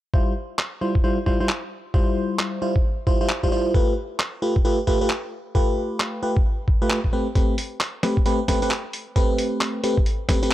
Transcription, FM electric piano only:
0.14 G3 E4 F4 C5
0.81 G3 E4 F4 C5
1.04 G3 E4 F4 C5
1.26 G3 E4 F4 C5
1.40 G3 E4 F4 C5
1.94 G3 E4 F4 C5
2.62 G3 E4 F4 C5
3.07 G3 E4 F4 C5
3.21 G3 E4 F4 C5
3.43 G3 E4 F4 C5
3.52 G3 E4 F4 C5
3.74 A3 F4 G4 B4
4.42 A3 F4 G4 B4
4.65 A3 F4 G4 B4
4.87 A3 F4 G4 B4
5.01 A3 F4 G4 B4
5.55 A3 F4 G4 B4
6.23 A3 F4 G4 B4
6.82 A3 F4 G4 B4
7.13 A3 C4 G4 B4
7.35 A3 C4 G4 B4
8.03 A3 C4 G4 B4
8.26 A3 C4 G4 B4
8.48 A3 C4 G4 B4
8.62 A3 C4 G4 B4
9.16 A3 C4 G4 B4
9.84 A3 C4 G4 B4
10.29 A3 C4 G4 B4
10.43 A3 C4 G4 B4

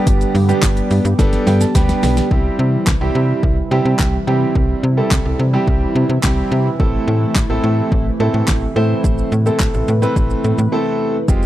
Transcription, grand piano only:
Already playing: G3 B3 D4 G4
0.48 G3 B3 D4 G4
1.19 G3 B3 D4 A4
1.47 G5
1.61 A5
1.75 G3 B3 D4 G4 B5
2.31 G3 C4 E4 G4
3.01 G3 C4 E4 G4
3.71 G3 C4 E4 G4
4.27 G3 C4 E4 G4
4.97 G3 C4 E4 A4
5.53 G3 C4 E4 G4
6.24 G3 C4 E4 G4
6.80 A3 C4 E4 A4
7.50 A3 C4 E4 A4
8.20 A3 C4 E4 A4
8.76 A3 C4 E4 C5
9.46 A3 C4 E4 A4
10.02 A3 C4 E4 B4
10.72 A3 C4 E4 A4
11.28 G#3 C4 F4 G4

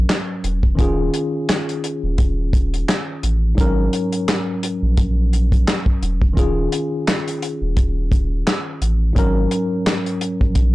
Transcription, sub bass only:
0.44 E1
0.79 D#1
2.03 D#1
3.23 A1
3.58 G#1
4.83 A#1
6.02 E1
6.37 D#1
7.62 D#1
8.82 A1
9.16 G#1
10.41 A#1

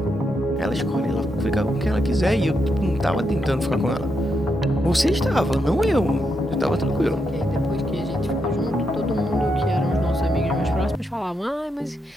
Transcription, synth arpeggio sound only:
0.06 G#2
0.20 C#3
0.35 C#2
0.50 C#2
0.65 C#2
0.80 G#2
0.94 C#3
1.09 C#2
1.24 C#2
1.38 C#2
1.53 G#2
1.68 C#3
1.83 C#2
1.97 C#2
2.12 C#2
2.27 G#2
2.41 C#3
2.56 C#2
2.71 C#2
2.86 C#2
3.00 G#2
3.15 C#3
3.30 C#2
3.44 C#2
3.59 C#2
3.73 G#2
3.88 C#3
4.03 C#2
4.18 C#2
4.32 C#2
4.47 G#2
4.62 C#3
4.77 C#2
4.91 C#2
5.06 C#2
5.21 G#2
5.36 C#3
5.50 C#2
5.65 C#2
5.79 C#2
5.94 G#2
6.09 C#3
6.23 C#2
6.38 C#2
6.53 C#2
6.67 G#2
6.82 C#3
6.97 C#2
7.12 C#2
7.26 C#2
7.41 G#2
7.56 C#3
7.71 C#2
7.85 C#2
8.00 C#2
8.14 G#2
8.29 C#3
8.44 G#2
8.59 C#2
8.73 B2
8.88 E3
9.03 C#2
9.18 G#2
9.32 C#2
9.47 C#2
9.62 G#2
9.77 C#3
9.91 C#2
10.06 C#2
10.21 C#2
10.35 G#2
10.50 C#3
10.65 C#2
10.79 C#2

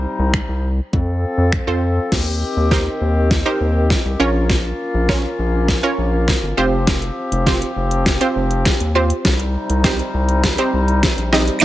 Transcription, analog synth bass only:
0.19 C2
0.48 C2
0.93 F2
1.38 F2
1.67 F2
2.12 D#2
2.57 D#2
3.01 D#2
3.60 D#2
4.05 C2
4.20 A#1
4.94 A#1
5.39 A#1
5.98 A#1
6.43 G1
6.58 F1
7.32 F1
7.76 F1
8.36 F1
8.80 D#2
9.25 C2
9.70 C2
10.14 C2
10.73 C2
11.18 A#1

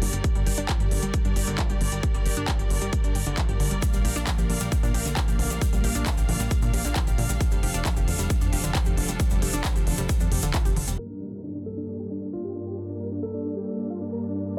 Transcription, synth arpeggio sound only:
0.02 D3
0.13 G3
0.24 G3
0.35 G3
0.47 G4
0.58 D4
0.69 F3
0.80 G4
0.91 D3
1.03 G3
1.14 G3
1.25 D4
1.36 G4
1.47 D3
1.59 F3
1.70 G4
1.81 D3
1.92 G3
2.03 G3
2.14 G3
2.26 G4
2.37 D4
2.48 F3
2.59 G4
2.70 D3
2.82 G3
3.04 D4
3.15 G4
3.26 D3
3.38 F3
3.49 G4
3.60 D3
3.71 G3
3.82 G3
3.94 G3
4.05 G4
4.16 D4
4.27 F3
4.38 G4
4.50 D3
4.61 G3
4.72 G3
4.83 D4
4.94 G4
5.06 D3
5.17 F3
5.28 G4
5.39 D3
5.50 G3
5.62 G3
5.73 G3
5.84 G4
5.95 D4
6.06 F3
6.18 G4
6.29 D3
6.40 G3
6.51 G3
6.62 D4
6.74 G4
6.85 D3
6.96 F3
7.07 G4
7.18 D3
7.29 G3
7.41 G3
7.52 G3
7.63 G4
7.74 D4
7.85 F3
7.97 G4
8.08 D3
8.19 G3
8.41 D4
8.53 G4
8.64 D3
8.75 F3
8.86 G4
8.97 D3
9.09 G3
9.20 G3
9.31 G3
9.42 G4
9.53 D4
9.65 F3
9.76 G4
9.87 D3
9.98 G3
10.09 G3
10.20 D4
10.32 G4
10.43 D3
10.54 F3
10.65 G4
10.76 D3
10.88 G3

